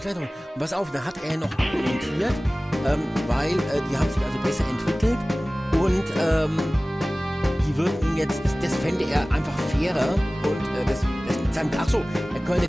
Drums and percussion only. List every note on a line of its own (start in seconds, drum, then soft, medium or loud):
1.16 snare medium
1.30 high tom medium
1.43 mid tom medium
1.51 floor tom medium
1.59 kick loud
1.59 crash medium
1.86 snare loud
1.86 ride medium
2.02 ride medium
2.29 kick medium
2.29 snare loud
2.29 ride medium
2.45 kick loud
2.45 ride medium
2.72 snare loud
2.72 ride soft
2.87 kick medium
2.87 ride medium
3.15 snare loud
3.15 ride medium
3.31 kick loud
3.31 ride medium
3.58 snare loud
3.58 ride medium
3.74 ride medium
4.01 kick medium
4.01 snare loud
4.01 ride medium
4.17 kick loud
4.17 ride medium
4.44 snare loud
4.44 ride medium
4.59 kick medium
4.59 ride medium
4.87 snare loud
4.87 ride medium
5.02 kick loud
5.02 ride medium
5.29 snare loud
5.29 ride medium
5.45 ride medium
5.72 kick medium
5.72 snare loud
5.72 ride medium
5.88 kick loud
5.88 ride medium
6.15 snare loud
6.15 ride medium
6.30 kick medium
6.30 ride medium
6.58 snare loud
6.58 ride medium
6.74 kick loud
6.74 ride medium
7.01 snare loud
7.01 ride medium
7.16 ride medium
7.44 kick medium
7.44 snare loud
7.44 ride medium
7.59 kick loud
7.59 ride loud
7.86 snare loud
7.86 ride medium
8.01 kick loud
8.01 ride medium
8.29 snare loud
8.29 ride medium
8.45 kick loud
8.45 ride medium
8.72 snare loud
8.72 ride medium
8.88 ride medium
9.15 kick medium
9.15 snare loud
9.15 ride medium
9.31 kick loud
9.31 ride medium
9.58 snare loud
9.58 ride medium
9.73 kick medium
9.73 ride medium
10.01 snare loud
10.01 ride medium
10.17 kick loud
10.17 ride medium
10.43 snare loud
10.43 ride medium
10.59 ride medium
10.87 kick medium
10.87 snare loud
10.87 ride medium
11.02 kick loud
11.02 ride loud
11.29 snare loud
11.29 ride medium
11.44 kick medium
11.44 ride medium
11.72 snare loud
11.72 ride medium
11.88 kick loud
11.88 ride medium
12.14 snare loud
12.14 ride medium
12.30 ride medium
12.58 kick medium
12.58 snare loud
12.58 ride medium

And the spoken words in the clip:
ich gleich noch. Und pass auf, da hat er noch argumentiert, ähm, weil äh, die haben sich also besser entwickelt und ähm, die würden ihm jetzt, das fände er einfach fairer und äh, das, das mit seinem, ach so, er könnte